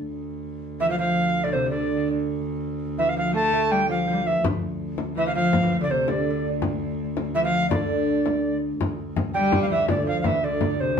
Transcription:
0.07 4.44 D2 medium
0.80 0.88 E3 medium
0.80 0.89 E3 medium
0.80 0.89 E5 medium
0.89 0.97 F3 medium
0.89 0.98 F3 medium
0.89 0.98 F5 medium
0.98 1.40 F3 medium
0.98 1.45 F3 medium
0.98 1.45 F5 loud
1.44 1.53 D3 medium
1.44 1.55 D3 medium
1.44 1.54 D5 medium
1.53 1.65 C3 medium
1.53 1.73 C3 medium
1.53 1.70 C5 medium
1.65 1.71 E3 medium
1.70 2.09 D3 medium
1.70 1.94 D3 medium
1.70 2.09 D5 medium
1.95 2.11 D3 medium
2.98 3.09 E3 medium
2.98 3.17 E3 medium
2.98 3.10 E5 medium
3.07 3.14 F3 medium
3.07 3.17 F5 medium
3.15 3.35 F3 medium
3.15 3.34 F5 medium
3.33 3.72 A3 loud
3.33 3.52 A3 medium
3.33 3.73 A5 loud
3.53 3.87 A3 medium
3.71 3.88 G3 medium
3.71 3.89 G5 medium
3.89 4.06 F3 medium
3.89 4.28 F5 medium
4.07 4.14 F3 medium
4.07 4.26 F3 medium
4.13 4.23 G3 medium
4.22 4.44 F3 medium
4.27 4.43 E3 medium
4.27 4.44 E5 medium
4.44 8.80 D2 medium
4.44 frame drum medium
4.98 frame drum medium
5.16 5.33 E3 medium
5.16 5.26 E3 medium
5.16 5.26 E5 medium
5.26 5.34 F3 medium
5.26 5.35 F5 loud
5.34 5.76 F3 medium
5.34 5.60 F3 medium
5.34 5.77 F5 loud
5.34 frame drum soft
5.53 frame drum medium
5.63 5.80 E3 medium
5.80 5.91 D3 medium
5.80 5.89 D3 medium
5.80 5.92 D5 medium
5.89 6.11 C3 medium
5.89 6.08 C3 medium
5.89 6.11 C5 medium
6.08 6.29 D3 medium
6.08 6.49 D3 medium
6.08 6.49 D5 medium
6.08 frame drum medium
6.30 6.47 D3 medium
6.44 frame drum soft
6.62 frame drum medium
7.17 frame drum medium
7.35 7.43 E3 medium
7.35 7.44 E3 medium
7.35 7.43 E5 medium
7.43 7.69 F3 medium
7.43 7.72 F3 medium
7.43 7.69 F5 loud
7.53 frame drum soft
7.70 8.57 D3 medium
7.70 8.58 D3 medium
7.70 8.57 D5 medium
7.70 frame drum medium
7.90 frame drum soft
8.08 frame drum soft
8.26 frame drum medium
8.80 10.99 D2 medium
8.80 frame drum medium
9.16 frame drum medium
9.34 9.61 G3 medium
9.34 9.73 G3 medium
9.34 9.59 G5 medium
9.34 frame drum soft
9.52 frame drum medium
9.62 9.71 F3 medium
9.62 9.66 F5 medium
9.70 9.89 E3 medium
9.70 9.90 E3 medium
9.70 9.88 E5 medium
9.88 10.09 D3 medium
9.88 10.07 D3 medium
9.88 10.06 D5 medium
9.88 frame drum medium
10.07 10.25 F3 medium
10.07 10.20 F5 medium
10.21 10.28 F5 medium
10.21 frame drum medium
10.25 10.43 E3 medium
10.25 10.42 E3 medium
10.25 10.46 E5 medium
10.43 10.80 D3 medium
10.43 10.82 D3 medium
10.43 10.82 D5 medium
10.43 frame drum soft
10.61 frame drum medium
10.80 10.96 C3 medium
10.80 10.98 C3 medium
10.80 10.98 C5 medium

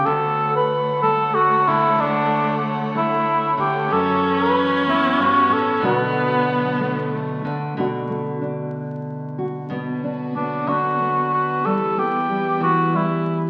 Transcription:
0.00 3.85 D3 medium
0.00 1.02 A3 medium
0.00 3.85 A4 medium
0.00 3.84 F#5 medium
0.04 1.97 D2 medium
0.04 3.85 A3 medium
0.04 3.86 A3 medium
0.04 0.54 A4 medium
0.04 5.77 C#5 medium
0.56 1.00 B4 medium
1.02 1.94 A3 medium
1.02 1.36 A4 medium
1.35 1.69 F#4 medium
1.68 3.56 D3 medium
1.68 2.02 E4 medium
1.99 3.89 D2 medium
1.99 2.68 D4 medium
2.95 3.86 A3 medium
2.95 3.55 E4 medium
3.58 3.89 D3 medium
3.58 3.94 G4 medium
3.89 5.17 F#2 medium
3.89 5.80 E3 medium
3.89 5.80 B3 medium
3.89 5.82 C#4 loud
3.89 5.80 F#4 medium
3.89 4.39 A4 medium
3.89 7.73 B4 medium
4.41 4.84 B4 medium
4.87 5.83 B3 medium
4.87 5.23 E4 medium
5.18 5.49 G2 medium
5.18 5.54 F#4 medium
5.49 5.81 A2 medium
5.49 5.83 A4 medium
5.80 7.44 B2 medium
5.80 7.44 D3 medium
5.80 7.74 F#3 medium
5.80 6.79 A3 medium
5.80 7.10 B3 medium
5.80 7.74 B3 medium
5.80 7.74 D4 medium
5.80 7.74 A4 medium
5.84 7.74 D4 medium
5.84 7.74 F#4 medium
5.84 7.10 B4 medium
6.80 7.73 A3 medium
7.12 7.73 A3 medium
7.45 7.77 D3 medium
7.77 9.66 B2 medium
7.77 10.66 D3 soft
7.77 8.08 A3 soft
7.77 8.40 D4 soft
7.77 9.37 F#4 medium
8.09 9.66 A3 soft
8.42 9.66 D4 soft
9.38 9.66 F#4 soft
9.68 10.67 B2 medium
9.68 11.61 D3 medium
9.68 11.61 F#3 soft
9.68 13.49 B3 soft
9.68 10.35 B3 soft
9.68 11.61 F#4 medium
9.68 13.49 B4 medium
10.04 10.66 D4 soft
10.35 10.99 B3 soft
10.35 10.70 D4 medium
10.67 11.63 D3 soft
10.67 11.60 D4 soft
10.67 11.32 F#4 medium
11.00 11.60 B3 soft
11.34 11.67 F#4 medium
11.62 13.49 E2 medium
11.62 13.49 E3 medium
11.62 13.49 G3 medium
11.62 12.28 G3 soft
11.62 13.49 E4 medium
11.62 12.00 A4 medium
11.97 12.60 B3 soft
11.97 12.61 G4 medium
12.29 12.92 G3 soft
12.60 13.49 E3 medium
12.60 13.49 B3 soft
12.60 12.97 F#4 medium
12.93 13.49 G3 medium
12.93 13.42 E4 medium

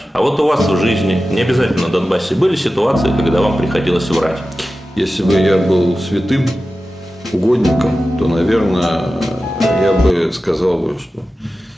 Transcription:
0.58 2.94 F#2 soft
0.58 2.91 C#3 soft
0.58 2.94 A3 soft
0.58 2.94 G#4 soft
0.58 2.95 E5 soft
0.58 brush sweep soft
0.58 snare soft
1.77 brush sweep soft
1.77 snare soft
1.77 hi-hat pedal soft
2.93 5.28 C#2 soft
2.93 5.25 C#3 soft
2.93 5.28 B3 soft
2.93 5.29 E4 soft
2.93 5.29 D#5 soft
2.93 brush sweep soft
4.12 brush sweep soft
4.12 snare soft
4.12 hi-hat pedal soft
5.23 7.61 F#2 soft
5.23 7.63 C#3 soft
5.29 7.64 A3 soft
5.29 7.65 G#4 soft
5.29 brush sweep soft
5.29 snare soft
5.35 7.66 E5 soft
6.46 brush sweep soft
6.46 snare soft
6.46 hi-hat pedal soft
7.24 snare soft
7.63 9.98 D2 soft
7.63 9.99 D3 soft
7.63 9.99 B3 soft
7.63 10.00 C4 soft
7.63 10.00 F#4 soft
7.63 brush sweep soft
7.63 snare soft
7.67 9.61 E5 soft
8.82 9.77 F#5 soft
8.82 hi-hat pedal soft
9.21 snare soft
9.43 10.10 G#5 soft
9.60 10.10 G#4 soft
9.60 10.10 B4 medium
9.60 10.10 E5 medium
9.60 snare soft
9.96 10.10 C#2 medium
9.96 10.10 C#3 soft
9.96 10.10 F#3 soft
9.96 brush sweep soft
9.96 kick medium
9.96 ride soft
10.03 10.10 B3 soft
10.03 10.10 E4 soft

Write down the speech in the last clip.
А вот у вас в жизни, не обязательно на Донбассе, были ситуации, когда вам приходилось врать? Если бы я был святым угодником, то, наверное, я бы сказал бы, что